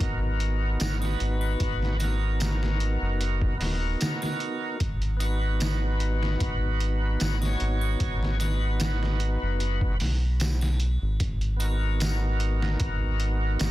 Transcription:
0.00 0.77 G#1 medium
0.00 0.95 B3 medium
0.00 0.96 D#4 medium
0.00 0.97 F#4 medium
0.00 0.99 A#4 medium
0.00 kick loud
0.00 closed hi-hat medium
0.40 closed hi-hat medium
0.80 1.16 G#1 loud
0.80 snare loud
0.80 closed hi-hat medium
0.80 tambourine medium
0.98 1.94 B3 medium
0.98 1.95 D#4 medium
0.98 triangle medium
1.03 1.97 F#4 medium
1.03 1.98 B4 medium
1.03 snare soft
1.20 1.56 G#1 medium
1.20 closed hi-hat medium
1.41 triangle medium
1.60 2.98 G#1 loud
1.60 kick loud
1.60 closed hi-hat medium
1.82 snare soft
1.96 3.54 B3 medium
1.96 3.55 D#4 medium
1.96 triangle medium
2.00 3.56 F#4 medium
2.00 3.58 A#4 medium
2.00 snare soft
2.00 closed hi-hat medium
2.40 snare loud
2.40 closed hi-hat medium
2.40 tambourine medium
2.63 snare medium
2.80 closed hi-hat medium
3.02 3.57 F#1 medium
3.21 closed hi-hat medium
3.42 kick medium
3.57 3.96 D#1 loud
3.57 4.76 B3 medium
3.57 4.78 D#4 medium
3.57 open hi-hat medium
3.62 4.79 F#4 medium
3.62 4.80 A#4 medium
3.62 snare soft
4.01 snare loud
4.01 closed hi-hat medium
4.01 tambourine medium
4.22 snare soft
4.22 triangle medium
4.40 closed hi-hat medium
4.80 6.37 G#1 loud
4.80 kick medium
4.80 closed hi-hat medium
5.02 closed hi-hat soft
5.17 7.35 B3 medium
5.17 7.36 D#4 medium
5.17 closed hi-hat medium
5.17 triangle medium
5.22 7.37 F#4 medium
5.22 7.39 B4 medium
5.60 snare loud
5.60 closed hi-hat medium
5.60 tambourine medium
6.00 closed hi-hat medium
6.23 snare medium
6.40 7.17 G#1 loud
6.40 kick loud
6.40 closed hi-hat medium
6.80 closed hi-hat medium
7.20 7.56 G#1 medium
7.20 snare loud
7.20 closed hi-hat medium
7.20 tambourine medium
7.38 8.34 B3 medium
7.38 8.36 D#4 medium
7.38 triangle medium
7.43 8.37 F#4 medium
7.43 8.38 C#5 medium
7.43 snare soft
7.60 7.96 G#1 loud
7.60 closed hi-hat medium
7.81 triangle medium
8.00 9.38 G#1 loud
8.00 kick loud
8.00 closed hi-hat medium
8.23 snare soft
8.37 9.94 B3 medium
8.37 9.95 D#4 medium
8.37 closed hi-hat medium
8.37 triangle medium
8.41 9.97 F#4 medium
8.41 9.98 B4 medium
8.41 snare soft
8.80 snare loud
8.80 closed hi-hat medium
8.80 tambourine medium
9.03 snare soft
9.20 closed hi-hat medium
9.42 10.03 F#1 medium
9.60 closed hi-hat medium
9.81 kick medium
10.00 10.98 B1 loud
10.00 snare soft
10.00 open hi-hat medium
10.40 snare loud
10.40 closed hi-hat medium
10.40 tambourine medium
10.61 snare soft
10.61 triangle medium
10.80 closed hi-hat medium
11.02 11.18 G#1 loud
11.20 12.77 G#1 loud
11.20 kick loud
11.20 closed hi-hat medium
11.41 closed hi-hat soft
11.57 13.71 B3 medium
11.57 13.71 D#4 medium
11.57 closed hi-hat medium
11.57 triangle medium
11.62 13.71 F#4 medium
11.62 13.71 A#4 medium
12.00 snare loud
12.00 closed hi-hat medium
12.00 tambourine medium
12.40 closed hi-hat medium
12.62 snare medium
12.80 13.57 G#1 loud
12.80 kick loud
12.80 closed hi-hat medium
13.20 closed hi-hat medium
13.59 13.71 G#1 loud
13.59 snare loud
13.59 closed hi-hat medium
13.59 tambourine medium

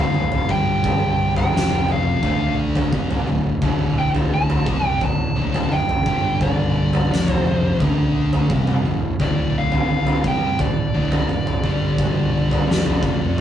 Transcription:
0.00 0.12 D1 medium
0.00 0.12 D2 medium
0.00 0.13 A2 loud
0.00 0.14 D3 medium
0.00 0.51 F5 medium
0.13 0.46 D1 medium
0.13 0.42 D2 medium
0.13 0.42 A2 medium
0.13 mid tom medium
0.32 floor tom medium
0.48 1.50 G1 medium
0.48 1.52 G2 medium
0.48 1.53 D3 medium
0.48 1.53 G3 loud
0.48 1.33 G5 loud
0.48 kick medium
0.84 kick loud
0.84 floor tom medium
1.36 1.91 G5 loud
1.36 floor tom medium
1.52 2.19 F1 loud
1.52 2.22 F2 medium
1.52 2.22 C3 medium
1.52 2.22 F3 loud
1.57 snare medium
1.72 floor tom medium
1.89 2.56 F5 medium
1.89 mid tom medium
2.23 2.89 D2 medium
2.23 2.92 D3 medium
2.23 2.92 A3 loud
2.23 2.92 D4 loud
2.23 kick loud
2.23 floor tom medium
2.75 floor tom medium
2.75 mid tom medium
2.92 3.25 C2 medium
2.92 3.26 C3 medium
2.92 3.27 G3 medium
2.92 3.27 C4 medium
2.92 kick loud
2.92 mid tom medium
3.11 floor tom medium
3.27 3.60 D1 medium
3.27 3.55 D2 medium
3.27 3.56 A2 medium
3.27 mid tom medium
3.62 4.63 D1 loud
3.62 4.66 D2 medium
3.62 4.66 A2 medium
3.62 4.66 D3 loud
3.62 kick loud
3.62 floor tom medium
3.99 4.08 G5 medium
4.15 floor tom medium
4.34 4.87 A5 loud
4.50 floor tom medium
4.66 4.99 C2 medium
4.66 5.01 C3 medium
4.66 5.01 G3 loud
4.66 5.02 C4 loud
4.66 kick loud
4.66 mid tom medium
4.87 5.04 G5 loud
5.01 5.34 D1 medium
5.01 5.30 D2 medium
5.01 5.30 A2 medium
5.01 5.75 A5 medium
5.01 kick medium
5.01 floor tom medium
5.35 5.68 D1 medium
5.35 5.70 D2 medium
5.35 5.70 A2 medium
5.35 5.71 D3 medium
5.54 floor tom medium
5.54 mid tom medium
5.69 6.03 D1 medium
5.69 5.99 D2 medium
5.69 5.99 A2 medium
5.69 6.38 G5 medium
5.69 mid tom medium
5.89 floor tom medium
6.05 7.07 G1 loud
6.05 7.09 G2 medium
6.05 7.10 D3 medium
6.05 7.10 G3 loud
6.05 kick medium
6.41 7.34 D5 medium
6.41 kick loud
6.41 floor tom medium
6.93 floor tom medium
7.10 7.76 F1 loud
7.10 7.79 F2 medium
7.10 7.79 C3 medium
7.10 7.79 F3 medium
7.10 snare medium
7.28 floor tom loud
7.34 7.77 C5 medium
7.46 mid tom medium
7.79 8.46 D2 loud
7.79 8.49 D3 medium
7.79 8.49 A3 loud
7.79 8.49 D4 loud
7.79 kick loud
7.79 floor tom medium
8.33 floor tom medium
8.33 mid tom medium
8.50 8.83 C2 medium
8.50 8.84 C3 medium
8.50 8.84 G3 medium
8.50 8.84 C4 medium
8.50 kick loud
8.50 mid tom medium
8.67 floor tom medium
8.85 9.18 D1 medium
8.85 9.13 D2 medium
8.85 9.13 A2 medium
8.85 mid tom medium
9.20 10.20 D1 loud
9.20 10.23 D2 medium
9.20 10.23 A2 medium
9.20 10.24 D3 loud
9.20 9.57 D5 loud
9.20 kick medium
9.20 floor tom medium
9.58 10.22 F5 loud
9.72 floor tom medium
10.07 floor tom medium
10.24 10.57 C2 medium
10.24 10.58 C3 medium
10.24 10.58 G3 loud
10.24 10.58 C4 loud
10.24 10.59 G5 medium
10.24 kick loud
10.24 mid tom medium
10.59 10.92 D1 medium
10.59 10.87 D2 medium
10.59 10.87 A2 medium
10.59 13.40 D5 medium
10.59 kick medium
10.59 floor tom medium
10.93 11.27 D1 medium
10.93 11.27 D2 medium
10.93 11.28 A2 loud
10.93 11.28 D3 loud
11.12 floor tom medium
11.12 mid tom medium
11.29 11.62 D1 medium
11.29 11.57 D2 medium
11.29 11.57 A2 medium
11.29 mid tom medium
11.47 floor tom medium
11.64 12.64 G1 medium
11.64 12.67 G2 medium
11.64 12.68 D3 loud
11.64 12.68 G3 loud
11.64 kick medium
11.98 kick loud
11.98 floor tom medium
12.51 floor tom medium
12.68 13.01 F1 medium
12.68 13.01 F2 medium
12.68 13.01 C3 medium
12.68 13.02 F3 medium
12.68 snare medium
12.86 floor tom medium
13.02 13.40 F1 medium
13.02 13.40 F2 medium
13.02 13.40 C3 loud
13.02 13.40 F3 loud
13.02 kick loud
13.02 mid tom medium

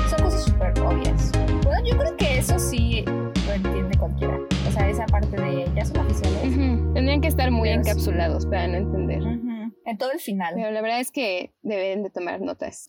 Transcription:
0.00 0.13 C4 medium
0.00 1.05 D#5 loud
0.18 0.38 G#1 medium
0.18 0.28 G#3 medium
0.18 0.39 C4 medium
0.18 0.39 D#4 medium
0.18 0.39 G#4 medium
0.18 0.39 D#5 loud
0.18 kick medium
0.18 closed hi-hat medium
0.33 0.42 C4 medium
0.47 0.77 G#1 loud
0.47 0.57 G#3 medium
0.47 kick medium
0.47 closed hi-hat medium
0.61 0.71 G#3 medium
0.76 0.96 C2 medium
0.76 0.86 C4 medium
0.76 0.86 D#4 medium
0.76 0.86 G#4 medium
0.76 0.86 C5 loud
0.76 closed hi-hat medium
0.90 1.12 C4 medium
0.90 1.00 D#4 medium
0.90 1.12 D#4 medium
0.90 1.12 G#4 medium
0.90 1.12 C5 medium
1.05 1.25 G#1 medium
1.05 1.14 G#3 medium
1.05 closed hi-hat medium
1.05 high tom medium
1.19 1.29 C4 medium
1.19 mid tom medium
1.34 1.54 G#1 medium
1.34 1.44 C4 loud
1.34 1.44 D#4 medium
1.34 1.44 G#4 medium
1.34 1.44 D#5 loud
1.34 1.43 G#5 medium
1.34 closed hi-hat medium
1.34 mid tom medium
1.48 1.62 C4 medium
1.48 1.62 D#4 medium
1.48 1.58 D#4 medium
1.48 1.62 G#4 medium
1.48 1.62 C5 medium
1.48 floor tom loud
1.62 2.03 A#1 loud
1.62 kick loud
1.91 2.12 C#4 medium
1.91 2.12 F4 medium
1.91 2.12 A#4 medium
1.91 2.12 C#5 loud
1.91 kick medium
2.20 2.40 A#1 loud
2.20 snare loud
2.35 mid tom loud
2.49 2.69 C2 medium
2.49 2.70 C#4 medium
2.49 2.70 F4 medium
2.49 2.70 A#4 medium
2.49 2.70 C#5 loud
2.49 kick medium
2.78 2.98 A#1 loud
2.78 kick medium
2.92 mid tom medium
3.07 3.27 A#2 loud
3.07 3.28 C#4 medium
3.07 3.28 F4 medium
3.07 3.28 A#4 medium
3.07 3.28 C#5 loud
3.35 3.56 A#1 medium
3.35 snare loud
3.64 3.85 C2 medium
3.64 3.86 C#4 medium
3.64 3.86 F4 medium
3.64 3.86 A#4 medium
3.64 3.86 C#5 loud
3.93 4.34 C#2 loud
3.93 kick loud
4.22 4.43 C#4 medium
4.22 4.43 F4 medium
4.22 4.43 G#4 medium
4.22 4.43 C#5 medium
4.51 4.81 C#2 loud
4.51 snare loud
4.65 mid tom medium
4.80 5.00 D#2 medium
4.80 5.01 C#4 medium
4.80 5.01 F4 medium
4.80 5.01 G#4 medium
4.80 5.01 C#5 loud
4.80 kick medium
5.08 5.29 C#2 loud
5.08 kick medium
5.23 mid tom medium
5.37 5.58 C#3 medium
5.37 5.59 C#4 medium
5.37 5.59 F4 medium
5.37 5.59 G#4 medium
5.37 5.59 C#5 loud
5.66 5.86 C#2 medium
5.66 high tom soft
5.81 mid tom medium
5.95 6.15 C#2 medium
5.95 6.16 C#4 medium
5.95 6.16 F4 medium
5.95 6.16 G#4 medium
5.95 6.16 C#5 loud
5.95 mid tom medium
6.10 floor tom medium
6.24 9.31 D#2 medium
6.24 9.31 D#4 medium
6.24 9.31 F4 medium
6.24 9.31 F#4 medium
6.24 9.31 A#4 medium
6.24 snare loud
6.24 floor tom medium
6.24 open hi-hat medium

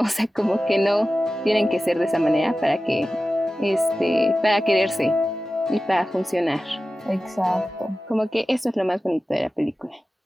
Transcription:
0.36 0.81 C3 medium
0.36 0.80 E3 medium
0.36 0.80 G3 medium
0.36 0.81 C4 medium
0.36 0.83 E4 medium
0.80 1.25 E3 medium
0.80 1.25 G3 medium
0.80 1.26 C4 medium
0.80 1.27 E4 medium
1.26 1.70 C3 medium
1.26 1.70 E3 medium
1.26 1.70 G3 medium
1.26 1.70 C4 medium
1.26 1.73 E4 medium
1.71 1.92 E3 medium
1.71 1.93 G3 medium
1.71 1.93 C4 medium
1.71 1.92 E4 medium
1.93 2.14 G3 soft
1.93 2.14 C4 soft
1.93 2.13 E4 soft
2.14 2.58 E2 medium
2.14 2.58 B2 medium
2.14 2.57 E3 medium
2.14 2.57 G#3 medium
2.14 2.57 B3 medium
2.14 2.59 E4 medium
2.57 3.02 E3 medium
2.57 3.01 G#3 medium
2.57 3.01 B3 medium
2.57 3.03 E4 medium
3.02 3.46 E2 medium
3.02 3.47 B2 medium
3.02 3.46 E3 medium
3.02 3.46 G#3 medium
3.02 3.46 B3 medium
3.02 3.47 E4 medium
3.47 3.69 E3 medium
3.47 3.68 G#3 medium
3.47 3.68 B3 medium
3.47 3.67 E4 medium
3.68 3.88 E3 soft
3.68 3.90 G#3 soft
3.68 3.90 B3 medium
3.68 3.91 E4 medium
3.89 4.35 A2 medium
3.89 4.34 E3 medium
3.89 4.35 A3 medium
3.89 4.36 C#4 medium
3.89 4.36 E4 loud
4.35 4.58 E3 medium
4.35 4.58 A3 medium
4.35 4.57 C#4 medium
4.35 4.55 E4 medium
4.56 4.79 A3 soft
4.56 4.78 C#4 soft
4.56 4.79 E4 medium
4.79 5.24 A2 medium
4.79 5.22 E3 medium
4.79 5.23 A3 medium
4.79 5.23 C#4 medium
4.79 5.23 E4 medium
5.23 5.46 E3 medium
5.23 5.46 A3 medium
5.23 5.44 C#4 medium
5.23 5.44 E4 medium
5.45 5.66 A3 soft
5.45 5.67 C#4 medium
5.45 5.67 E4 soft
5.66 6.10 D3 medium
5.66 6.11 A3 medium
5.66 6.11 C#4 loud
5.66 6.11 F#4 medium
6.11 6.53 D3 medium
6.11 6.54 A3 medium
6.11 6.55 C#4 medium
6.11 6.55 F#4 medium
6.55 6.98 D3 medium
6.55 6.99 A3 medium
6.55 6.99 C#4 medium
6.55 7.00 F#4 loud
6.99 7.22 D3 medium
6.99 7.21 A3 medium
6.99 7.21 C#4 medium
6.99 7.19 F#4 medium
7.20 7.45 A3 soft
7.20 7.45 C#4 medium
7.20 7.44 F#4 medium
7.44 7.62 E2 medium
7.44 7.62 B2 medium
7.44 7.63 E3 medium
7.44 7.63 G#3 medium
7.44 7.63 B3 medium
7.44 7.63 E4 loud

